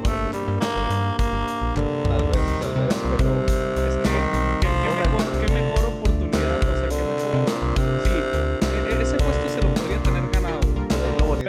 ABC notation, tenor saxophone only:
X:1
M:4/4
L:1/8
Q:1/4=105
K:Cdor
V:1 name="Tenor saxophone" clef=bass
A, G, B,2 B,2 D,2 | E, C, B,, C,3 E,2 | F,2 C, D,2 z C,2 | D,2 B,, C,3 C,2 |
D,2 B,, B,,2 z D,2 |]